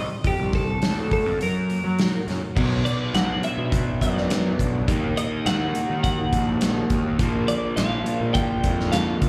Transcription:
Already playing: steel-string acoustic guitar D#3 G3 C4 G4, clean electric guitar D#5
0.24 picked electric bass F2, steel-string acoustic guitar F2, clean electric guitar G4, kick, open hi-hat
0.39 picked electric bass C2
0.53 clean electric guitar A4, kick, open hi-hat
0.82 picked electric bass D2, steel-string acoustic guitar C4, snare, open hi-hat
1.11 steel-string acoustic guitar F3, clean electric guitar A4, kick, open hi-hat
1.26 picked electric bass F2
1.40 picked electric bass F#2, steel-string acoustic guitar F#2, clean electric guitar A#4, open hi-hat
1.70 steel-string acoustic guitar A#3, open hi-hat
1.84 picked electric bass F#3
1.99 steel-string acoustic guitar F#4, snare, open hi-hat
2.27 picked electric bass F#2, steel-string acoustic guitar C#4, snare, open hi-hat
2.56 picked electric bass B1, overdriven electric guitar B2 F#3 B3, steel-string acoustic guitar B2, kick, crash
2.85 steel-string acoustic guitar F#3, clean electric guitar D5, closed hi-hat
3.14 picked electric bass B1, steel-string acoustic guitar F#3, clean electric guitar F#5, snare, closed hi-hat
3.43 steel-string acoustic guitar D4, clean electric guitar E5, closed hi-hat
3.58 picked electric bass B2
3.72 steel-string acoustic guitar F#4, kick, closed hi-hat
4.01 picked electric bass F#2, steel-string acoustic guitar B3, clean electric guitar D5, kick, closed hi-hat
4.17 snare
4.30 steel-string acoustic guitar F#3, snare, closed hi-hat
4.59 picked electric bass B1, steel-string acoustic guitar D4, kick, closed hi-hat
4.87 picked electric bass D#2, overdriven electric guitar D#3 A#3 D#4, steel-string acoustic guitar D#3, kick, closed hi-hat
5.17 steel-string acoustic guitar A#3, clean electric guitar D#5, closed hi-hat
5.46 picked electric bass D#2, clean electric guitar F#5, snare, closed hi-hat
5.75 steel-string acoustic guitar D#4, closed hi-hat
5.90 picked electric bass D#3
6.03 steel-string acoustic guitar F#4, clean electric guitar F#5, kick, closed hi-hat
6.32 picked electric bass A#1, steel-string acoustic guitar A#3, kick, closed hi-hat
6.61 steel-string acoustic guitar D#3, snare, closed hi-hat
6.90 picked electric bass D#2, steel-string acoustic guitar D#4, kick, closed hi-hat
7.19 picked electric bass A#1, overdriven electric guitar A#2 F3 A#3, steel-string acoustic guitar A#2, kick, closed hi-hat
7.48 steel-string acoustic guitar D3, clean electric guitar D5, closed hi-hat
7.76 picked electric bass A#1, steel-string acoustic guitar D3, clean electric guitar F5, snare, closed hi-hat
8.06 steel-string acoustic guitar D4, closed hi-hat
8.21 picked electric bass A#2, clean electric guitar D#5
8.34 steel-string acoustic guitar F4, clean electric guitar G5, kick, closed hi-hat
8.64 picked electric bass F2, steel-string acoustic guitar A#3, kick, closed hi-hat
8.80 snare
8.92 steel-string acoustic guitar D3, clean electric guitar F5, snare, closed hi-hat
9.22 picked electric bass C#2, steel-string acoustic guitar D4, kick, closed hi-hat

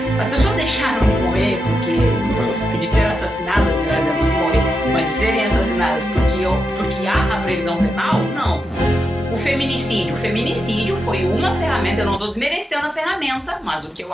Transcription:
Already playing: cello section C4, violin section A4 C5
0.05 double bass section A1, viola section E4
0.38 double bass section A1, viola section E4, taiko
1.02 double bass section A1, cello section B3, viola section E4, french horn section A4 C5, taiko
1.34 double bass section A1, viola section D4
1.65 double bass section A1, viola section E4
1.97 double bass section A1, viola section E4, taiko
2.29 double bass section A1, cello section A3, viola section D4, french horn section A4 C5
2.61 double bass section A1, viola section E4
2.92 double bass section A1, viola section E4, taiko
3.56 double bass section C2, viola section E4, cello section E4, french horn section G4 C5, violin section G4 C5, taiko
3.89 double bass section C2, viola section C#4
4.21 double bass section C2, viola section E4
4.53 double bass section C2, viola section E4, taiko
4.85 double bass section C2, viola section C4, cello section C4, french horn section G4 C5
5.18 double bass section C2, viola section E4
5.50 double bass section C2, cello section A#3, viola section E4, taiko
6.01 cello section G#3
6.15 double bass section C2, cello section G3, viola section E4, french horn section G4 C5, taiko
6.48 double bass section C2, viola section C#4
6.81 double bass section C2, viola section E4
7.13 double bass section C2, viola section E4, taiko
7.47 double bass section C2, viola section C#4, french horn section G4 C5
7.79 double bass section C2, viola section E4, taiko high
8.11 double bass section C2, viola section E4, taiko high
8.45 taiko low
8.76 double bass section F1, cello section F2, trombone section C3 G#3, string section C4 F4 G#4 C5, french horn section C4 F4, viola section F4, violin section G#4 C5, taiko

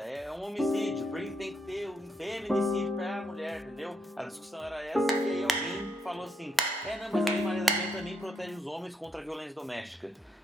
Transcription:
0.59 grand piano C#4 D#4 G4
2.49 grand piano G#3 C4 G4
4.95 grand piano A#3 C#4 G#4
5.09 finger snap
5.50 finger snap
6.59 finger snap
7.13 grand piano G#3 D#4 F4
7.27 finger snap
7.68 finger snap

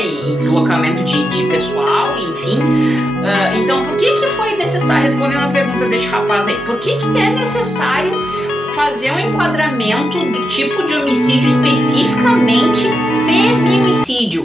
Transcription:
0.21 marimba C#3, vibraphone B4
0.40 marimba B3, vibraphone D#4
0.76 clean electric guitar G#4
0.95 marimba F#3, vibraphone B4
1.13 clean electric guitar C#5
1.31 vibraphone F#4, clean electric guitar B4
1.50 clean electric guitar E5
1.69 vibraphone G#4
1.87 clean electric guitar D#5
2.05 clean electric guitar C#5
2.42 marimba C#3, vibraphone B4
2.61 marimba B3, vibraphone D#4, clean electric guitar G#4
2.98 clean electric guitar G#4
3.16 marimba F#3, vibraphone B4
3.35 clean electric guitar C#5
3.53 vibraphone F#4, clean electric guitar B4
3.71 clean electric guitar E5
3.90 vibraphone G#4
4.08 clean electric guitar D#5
4.26 clean electric guitar C#5
4.63 marimba C#3, vibraphone B4
4.81 marimba B3, vibraphone D#4, clean electric guitar G#4
5.18 clean electric guitar G#4
5.37 marimba F#3, vibraphone B4
5.55 clean electric guitar C#5
5.74 vibraphone F#4, clean electric guitar B4
5.92 clean electric guitar E5
6.11 vibraphone G#4
6.29 clean electric guitar D#5
6.47 clean electric guitar C#5
6.84 marimba C#3, vibraphone A4
7.03 marimba A3, vibraphone D#4, clean electric guitar G#4
7.39 clean electric guitar G#4
7.57 marimba F#3, vibraphone A4
7.76 clean electric guitar B4
7.94 vibraphone F#4, clean electric guitar A4
8.13 clean electric guitar D#5
8.31 vibraphone G#4
8.49 clean electric guitar C#5
8.68 clean electric guitar B4
9.05 marimba C#3
9.23 marimba A3, vibraphone D#4, clean electric guitar G#4
9.60 clean electric guitar G#4
9.79 marimba F#3, vibraphone A4
9.97 clean electric guitar B4
10.15 vibraphone F#4, clean electric guitar A4
10.34 clean electric guitar D#5
10.52 vibraphone G#4
10.71 clean electric guitar C#5
10.89 clean electric guitar B4
11.07 cello B2, marimba B3, string section D#4 A4, soprano saxophone A4, vibraphone A4, clean electric guitar A4
11.25 marimba C#3
11.44 marimba B3, clean electric guitar G#4, vibraphone B4
11.63 vibraphone D#4, clean electric guitar D#5
11.81 vibraphone C#4, clean electric guitar G#4
12.00 marimba G#3
12.17 marimba B3, clean electric guitar B4, vibraphone B4
12.36 clean electric guitar A4
12.54 vibraphone G#4, clean electric guitar D#5
12.91 vibraphone A4, clean electric guitar C#5
13.10 vibraphone D#4, clean electric guitar B4
13.28 marimba B3, vibraphone A4, clean electric guitar A4
13.46 marimba C#3
13.65 marimba B3, clean electric guitar G#4, vibraphone B4
13.84 vibraphone D#4, clean electric guitar D#5

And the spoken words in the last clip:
E, e deslocamento de, de pessoal, e enfim. Ah, então, por que, que foi necessário, respondendo a pergunta deste rapaz aí, por que, que é necessário fazer um enquadramento do tipo de homicídio especificamente feminicídio?